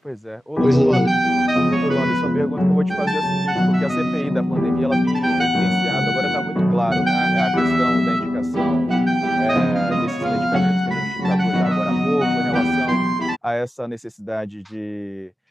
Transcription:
0.56 E2 E3 G3 B3 G4
0.89 B1 B2 E3 G3 B3 G4 F#5
1.07 G5
1.23 E2 E3 G3 B3 G4
1.48 D#5
1.55 F2 C#3 F3 G#3 B3 F4
1.72 C#5
1.89 F2 C#3 F3 G#3 B3 F4 B4
2.23 F2 C#3 F3 G#3 B3 F4
2.57 F#2 C#3 F#3 A3 F#4
2.89 C#2 C#3 F#3 A3 F#4 G5
3.07 A5
3.23 F#2 C#3 F#3 A3 F#4
3.48 F#5
3.55 B1 B2 D#3 F#3 B3 F#4
3.73 E5
3.89 F#1 F#2 D#3 F#3 B3 F#4 D#5
4.23 B1 B2 D#3 F#3 B3 F#4
4.44 C#2
4.49 D2 D#2
4.55 E2 E3 G3 B3 G4
4.89 B1 B2 E3 G3 B3 G4 G5
5.07 B5
5.15 A5
5.22 E2 E3 G3 B3 G4 G5
5.40 F#5
5.55 F#2 E3 F#3 A#3 C#4 F#4
5.88 C#2 C#3 E3 A#3 C#4 F#4
6.21 F#2 E3 F#3 A#3 C#4 F#4
6.55 B1 B2 D#3 A3 B3 F#4
6.87 F#1 F#2 D#3 A3 B3 F#4
6.91 F#5
7.06 G5
7.21 B1 B2 D#3 A3 B3 F#4
7.38 F#5
7.53 E2 E3 G3 B3 G4 E5
7.86 B1 B2 E3 G3 B3 G4
8.20 E2 E3 G3 B3 G4
8.53 E2 E3 G3 B3 E4 G4
8.86 B1 B2 E3 G3 B3 E4 G4
8.91 F#5
9.06 G5
9.20 E2 E3 G3 B3 E4 G4
9.49 D#5
9.54 F2 C#3 F3 G#3 B3 C#4 F4
9.75 F5
9.86 F2 C#3 F3 G#3 B3 C#4 F4
9.91 D#5
10.07 C#5
10.19 F2 C#3 F3 G#3 B3 C#4 F4
10.25 F5
10.52 F#2 C#3 F#3 A3 C#4 F#4 F#5
10.85 C#2 C#3 F#3 A3 C#4 F#4
10.91 B5
11.19 F#2 C#3 F#3 A3 C#4 F#4
11.24 A5
11.31 G5
11.39 G#1 F#5
11.44 A1
11.50 A#1 B1 B2 D#3 F#3 B3 F#4
11.54 B3 D#4 F#4
11.65 E5
11.71 D#5
11.86 F#1 F#2 D#3 F#3 B3 D#4 F#4
12.19 B1 B2 D#3 F#3 B3 D#4 F#4 F#5
12.39 C#2 D2
12.48 D#2
12.52 E2 E3 G3 B3 E4 G4 G5
12.86 B1 B2 E3 G3 B3 E4 G4 C6
13.18 E2 E3 G3 B3 E4 G4 B5
13.28 A5

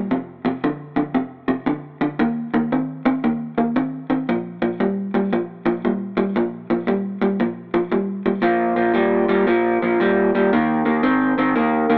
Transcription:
0.11 F2 C3
0.45 F2 C3
0.64 F2 D3
0.96 F2 D3
1.15 F2 C3
1.48 F2 C3
1.66 F2 D3
2.01 F2 D3
2.19 D#3 A#3
2.54 D#3 A#3
2.72 D#3 C4
3.06 D#3 C4
3.24 D#3 A#3
3.58 D#3 A#3
3.76 D#3 C4
4.10 D#3 C4
4.29 A#2 F3
4.62 A#2 F3
4.80 A#2 G3
5.14 A#2 G3
5.33 A#2 F3
5.66 A#2 F3
5.85 A#2 G3
6.17 A#2 G3
6.36 A#2 F3
6.70 A#2 F3
6.87 A#2 G3
7.22 A#2 G3
7.40 A#2 F3
7.74 A#2 F3
7.92 A#2 G3
8.26 A#2 G3
8.42 A#2 F3
8.76 A#2 F3
8.94 A#2 G3
9.29 A#2 G3
9.47 A#2 F3
9.82 A#2 F3
10.00 A#2 G3
10.35 A#2 G3
10.53 D#3 A#3
10.85 D#3 A#3
11.03 D#3 C4
11.38 D#3 C4
11.56 D#3 A#3
11.90 D#3 A#3

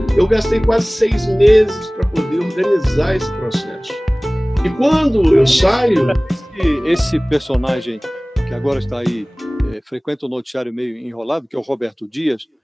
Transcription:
Already playing: A3 C4 E4 G4 C5
0.09 F1 B4, kick, closed hi-hat
0.41 A3 C4 E4 G4 A4, closed hi-hat
0.64 kick
0.78 snare, closed hi-hat
0.98 muted upright bass stroke
1.10 E1 A3 C4 E4 F4 G4, kick, closed hi-hat
1.47 F1 G4, kick, closed hi-hat
1.68 A4
1.81 closed hi-hat
2.03 kick
2.14 A3 C4 E4 G4 A4, snare, closed hi-hat
2.41 B4
2.50 closed hi-hat
2.63 C5
2.82 E1 B3 D4 E4 G4, kick, closed hi-hat
2.86 B4
3.20 G1 A4, closed hi-hat
3.53 G4, snare, closed hi-hat
3.87 B4, closed hi-hat
4.08 A1, kick
4.22 B1 A4, closed hi-hat
4.55 B3 C4 E4 G4, kick, closed hi-hat
4.91 A1, snare, closed hi-hat
5.24 B3 C4 E4 G4, kick, closed hi-hat
5.58 A1 B3 C4 E4 B4, kick, closed hi-hat
5.96 C5, closed hi-hat
6.15 kick
6.30 snare, closed hi-hat
6.50 muted upright bass stroke
6.60 G1 B3 C4 C#5, kick, closed hi-hat
6.64 E4 G4 D5
6.94 D#5
6.98 B1 E5, kick, closed hi-hat
7.33 closed hi-hat
7.54 kick
7.67 C5, snare, closed hi-hat
8.02 B4, closed hi-hat
8.36 A#1 A4, kick, closed hi-hat
8.72 G1, closed hi-hat
9.06 snare, closed hi-hat
9.38 C4 D4 F4 A4, closed hi-hat
9.60 A1, kick

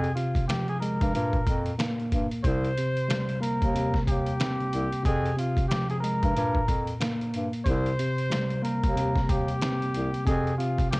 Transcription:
Already playing: C3 G#4
0.04 closed hi-hat
0.15 C3 F4, closed hi-hat
0.35 kick, closed hi-hat
0.48 F3 G4, snare, closed hi-hat
0.68 G#4, closed hi-hat
0.80 G#3 A#4, closed hi-hat
1.01 G2, kick, closed hi-hat
1.14 G2 A#2, closed hi-hat
1.33 kick, closed hi-hat
1.47 F2, kick, closed hi-hat
1.66 closed hi-hat
1.79 A#3, snare, closed hi-hat
2.00 closed hi-hat
2.12 G2, kick, closed hi-hat
2.32 closed hi-hat
2.44 C2 C3 C5, kick, closed hi-hat
2.65 closed hi-hat
2.78 C3, closed hi-hat
2.97 closed hi-hat
3.09 G3, snare, closed hi-hat
3.29 closed hi-hat
3.41 A#3 A#4, closed hi-hat
3.62 D#2, kick, closed hi-hat
3.74 C3, closed hi-hat
3.94 kick, snare
4.07 D#2 G4, kick, closed hi-hat
4.26 closed hi-hat
4.40 C4, snare, closed hi-hat
4.61 closed hi-hat
4.73 C2, closed hi-hat
4.92 closed hi-hat
5.03 F2 C3 G#4, kick, closed hi-hat
5.25 closed hi-hat
5.37 C3 F4, closed hi-hat
5.57 kick, closed hi-hat
5.68 F3 G4, snare, closed hi-hat
5.90 G#4, closed hi-hat
6.00 G#3 A#4, closed hi-hat
6.23 G2, kick, closed hi-hat
6.36 G2 A#2, closed hi-hat
6.55 kick
6.68 F2, kick, closed hi-hat
6.87 closed hi-hat
7.00 A#3, snare, closed hi-hat
7.21 closed hi-hat
7.34 G2, closed hi-hat
7.53 closed hi-hat
7.65 C2 C3 C5, kick, closed hi-hat
7.86 closed hi-hat
7.99 C3, closed hi-hat
8.18 closed hi-hat
8.30 G3, snare, closed hi-hat
8.50 closed hi-hat
8.62 A#3 A#4, closed hi-hat
8.84 D#2, kick, closed hi-hat
8.96 C3, closed hi-hat
9.16 kick, snare
9.29 D#2 G4, kick, closed hi-hat
9.48 closed hi-hat
9.62 C4, snare, closed hi-hat
9.82 closed hi-hat
9.94 C2, closed hi-hat
10.14 closed hi-hat
10.25 F2 C3 G#4, kick, closed hi-hat
10.47 closed hi-hat
10.58 C3 F4, closed hi-hat
10.78 kick, closed hi-hat
10.91 F3 G4, snare, closed hi-hat

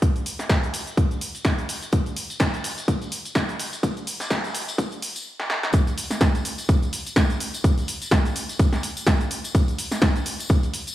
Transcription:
0.02 kick, closed hi-hat, tambourine, shaker
0.16 closed hi-hat, tambourine, shaker
0.26 open hi-hat, shaker
0.39 snare, closed hi-hat, tambourine, shaker
0.49 kick, snare, closed hi-hat, shaker
0.63 closed hi-hat, tambourine, shaker
0.74 open hi-hat, shaker
0.87 closed hi-hat, tambourine, shaker
0.97 kick, closed hi-hat, shaker
1.11 closed hi-hat, tambourine, shaker
1.21 open hi-hat, shaker
1.35 closed hi-hat, tambourine, shaker
1.45 kick, snare, closed hi-hat, shaker
1.59 closed hi-hat, tambourine, shaker
1.69 open hi-hat, shaker
1.82 closed hi-hat, tambourine, shaker
1.92 kick, closed hi-hat, tambourine, shaker
2.06 closed hi-hat, tambourine, shaker
2.16 open hi-hat, shaker
2.30 closed hi-hat, tambourine, shaker
2.40 kick, snare, closed hi-hat, shaker
2.54 closed hi-hat, tambourine, shaker
2.64 open hi-hat, shaker
2.78 closed hi-hat, tambourine, shaker
2.88 kick, closed hi-hat, tambourine, shaker
3.02 closed hi-hat, tambourine, shaker
3.12 open hi-hat, shaker
3.25 closed hi-hat, tambourine, shaker
3.35 kick, snare, closed hi-hat, shaker
3.48 closed hi-hat, tambourine, shaker
3.59 open hi-hat, shaker
3.73 closed hi-hat, tambourine, shaker
3.83 kick, closed hi-hat, tambourine, shaker
3.97 closed hi-hat, tambourine, shaker
4.07 open hi-hat, shaker
4.20 snare, closed hi-hat, tambourine, shaker
4.30 kick, snare, closed hi-hat, shaker
4.44 closed hi-hat, tambourine, shaker
4.55 open hi-hat, shaker
4.68 closed hi-hat, tambourine, shaker
4.78 kick, closed hi-hat, tambourine, shaker
4.91 closed hi-hat, tambourine, shaker
5.02 open hi-hat, shaker
5.16 closed hi-hat, tambourine, shaker
5.40 snare
5.50 snare
5.63 snare
5.73 kick, closed hi-hat, tambourine, shaker
5.87 closed hi-hat, tambourine, shaker
5.98 open hi-hat, shaker
6.11 snare, closed hi-hat, tambourine, shaker
6.21 kick, snare, closed hi-hat, tambourine, shaker
6.35 closed hi-hat, tambourine, shaker
6.45 open hi-hat, shaker
6.58 closed hi-hat, tambourine, shaker
6.69 kick, closed hi-hat, tambourine, shaker
6.83 closed hi-hat, tambourine, shaker
6.93 open hi-hat, shaker
7.06 closed hi-hat, tambourine, shaker
7.16 kick, snare, closed hi-hat, tambourine, shaker
7.30 closed hi-hat, tambourine, shaker
7.40 open hi-hat, shaker
7.54 closed hi-hat, tambourine, shaker
7.64 kick, closed hi-hat, shaker
7.78 closed hi-hat, tambourine, shaker
7.88 open hi-hat, shaker
8.02 closed hi-hat, tambourine, shaker
8.11 kick, snare, closed hi-hat, shaker
8.25 closed hi-hat, tambourine, shaker
8.36 open hi-hat, shaker
8.49 closed hi-hat, tambourine, shaker
8.59 kick, closed hi-hat, tambourine, shaker
8.73 snare, closed hi-hat, tambourine, shaker
8.83 open hi-hat, shaker
8.97 closed hi-hat, tambourine, shaker
9.07 kick, snare, closed hi-hat, tambourine, shaker
9.21 closed hi-hat, tambourine, shaker
9.31 open hi-hat, shaker
9.44 closed hi-hat, tambourine, shaker
9.55 kick, closed hi-hat, tambourine, shaker
9.68 closed hi-hat, tambourine, shaker
9.79 open hi-hat, shaker
9.92 snare, closed hi-hat, tambourine, shaker
10.02 kick, snare, closed hi-hat, shaker
10.16 closed hi-hat, tambourine, shaker
10.26 open hi-hat, shaker
10.39 closed hi-hat, tambourine, shaker
10.49 kick, closed hi-hat, tambourine, shaker
10.63 closed hi-hat, tambourine, shaker
10.74 open hi-hat, shaker
10.87 closed hi-hat, tambourine, shaker

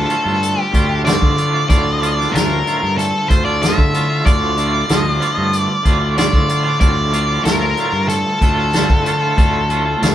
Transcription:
Already playing: D2 F4 A4
0.08 A2 D3 A3 F4, closed hi-hat
0.24 G2 D3 A3 F4
0.43 closed hi-hat
0.62 G4
0.72 D2 A2 D3 A3 F4, kick, closed hi-hat
0.88 D3 A3 F4
1.04 D2 A2 D3 A3 F4 D5, snare, closed hi-hat
1.22 D3, kick
1.36 A2 D3 A3 F4, closed hi-hat
1.53 D3 A3 F4
1.68 D2 A2 D3 A3 F4 D5, kick, closed hi-hat
2.01 A2 D3 A3 F4, closed hi-hat
2.17 D3 A3 F4, snare
2.33 D2 A2 D3 A3 F4 A#4, snare, closed hi-hat
2.50 D3 A3 F4
2.65 A2 D3 A3 F4, closed hi-hat
2.82 G2 D3 A3 F4
2.98 A4, closed hi-hat
3.28 D2 A2 D3 A3 F4 C5, kick, closed hi-hat
3.45 D3 A3 F4 D5
3.61 D2 A2 D3 A3 F4 E5, snare, closed hi-hat
3.78 D3, kick
3.93 A2 D3 A3 F4, closed hi-hat
4.10 D3 A3 F4
4.24 D2 A2 D3 A3 F4 D5, kick, closed hi-hat
4.57 A2 D3 A3 F4, closed hi-hat
4.73 D3 A3 F4
4.89 D2 A2 D3 A3 F4, snare, closed hi-hat
4.95 D#5
5.05 D3 F4
5.14 D5
5.20 A2 D3 A3 F4, closed hi-hat
5.35 G2 D3 A3 F4 D#5
5.53 D5, closed hi-hat
5.83 D2 A2 D3 A3 F4, kick, closed hi-hat
5.99 D3 A3 F4
6.17 D2 A2 D3 A3 F4 D5, snare, closed hi-hat
6.33 D3, kick
6.48 A2 D3 A3 F4, closed hi-hat
6.64 D3 A3 F4
6.79 D2 A2 D3 A3 F4 D5, kick, closed hi-hat
7.11 A2 D3 A3 F4, closed hi-hat
7.28 D3 A3 F4
7.45 D2 A2 D3 A3 F4 A#4, snare, closed hi-hat
7.61 D3 A3 F4
7.77 A2 D3 A3 F4, closed hi-hat
7.92 G2 D3 A3 F4
8.09 A4, closed hi-hat
8.41 D2 A2 D3 A3 F4, kick, closed hi-hat
8.57 D3 A3 F4
8.73 D2 A2 D3 A3 F4, snare, closed hi-hat
8.90 D3, kick
9.05 A2 D3 A3 F4, closed hi-hat
9.20 D3 A3 F4
9.36 D2 A2 D3 A3 F4, kick, closed hi-hat
9.69 A2 D3 A3 F4, closed hi-hat
9.85 D3 A3 F4
10.01 D2 A2 D3 A3 F4, snare, closed hi-hat

